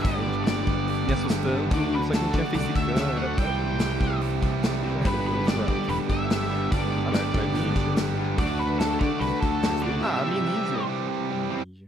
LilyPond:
<<
  \new Staff \with { instrumentName = "Lead electric guitar" } { \time 4/4 \key g \major \tempo 4 = 144 d''4 d''2 r4 | d''8 b'8 a'8 d''8 d''8 e''4 fis''8 | g''2 r2 | b'8 b'8 d''8 d''8 b'8 e''4. |
d''4 d''2 r4 | d''8 b'8 a'8 d''8 b'8 a'4 d''8 | e''2 r2 | }
  \new Staff \with { instrumentName = "Overdriven electric guitar" } { \time 4/4 \key g \major <g, d g b d' g'>4 <g b d' g'>8 <g b d' g'>8 <g, d g b d' g'>8 <g b d' g'>8 <g b d' g'>4 | <d fis a d' fis'>4 <fis a d' fis'>8 <a d' fis'>8 <d fis a d' fis'>8 <a d' fis'>8 <fis a d' fis'>4 | <c e g e' g'>4 <e g e' g'>8 <g e' g'>8 <c e g e' g'>8 <g e' g'>8 <e g e' g'>4 | <g, d g b d' g'>4 <g b d' g'>8 <g b d' g'>8 <g, d g b d' g'>8 <g b d' g'>8 <g b d' g'>4 |
<g, d g b d' g'>4 <g b d' g'>8 <g b d' g'>8 <g, d g b d' g'>8 <g b d' g'>8 <g b d' g'>4 | <d a d' fis'>4 <d a d' fis'>8 <a d' fis'>8 <d a d' fis'>8 <a d' fis'>8 <d a d' fis'>4 | <c e g c' g'>4 <e g c' g'>8 <g c' g'>8 <c e g c' g'>8 <g c' g'>8 <e g c' g'>4 | }
  \new Staff \with { instrumentName = "Distorted electric guitar" } { \clef bass \time 4/4 \key g \major <g, d g>2.~ <g, d g>8 <g, d g>8 | <d a d'>2.~ <d a d'>8 <d a d'>8 | <c g c'>2.~ <c g c'>8 <c g c'>8 | <g, d g>2.~ <g, d g>8 <g, d g>8 |
<g, d g>2.~ <g, d g>8 <g, d g>8 | <d a d'>2.~ <d a d'>8 <d a d'>8 | <c g c'>2.~ <c g c'>8 <c g c'>8 | }
  \new Staff \with { instrumentName = "Picked electric bass" } { \clef bass \time 4/4 \key g \major g,,4. g,,4 g,,4. | d,4. d16 r16 c,16 r16 d,4. | c,4. c,4 c,4. | g,,4. g,16 r16 e,,16 r16 g,,4. |
g,,4. g,,4 g,,4. | d,4. d16 r16 c,16 r16 d,4. | r1 | }
  \new DrumStaff \with { instrumentName = "Drums" } \drummode { \time 4/4 <hho bd>4 <hho sn>8 bd8 hho8 bd8 <hho sn>4 | <hho bd>4 <hho sn>8 bd8 hho8 bd8 <hho sn>4 | <hho bd>4 <hho sn>8 bd8 hho8 bd8 <hho sn>4 | <hho bd>4 <hho sn>8 bd8 hho8 bd8 <hho sn>4 |
<hho bd>4 <hho sn>8 bd8 hho8 bd8 <hho sn>4 | <hho bd>4 <hho sn>8 bd8 hho8 bd8 <hho sn>4 | r4 r4 r4 r4 | }
>>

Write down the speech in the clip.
Aí, tipo, me assustando, só que não tinha facecam, era, era bem ruim. E qual era o jogo época? Tipo, é, tem A- vibes. Slender, né? Ah, não, não. Mas teve Ah? Amnesia. Amnesia.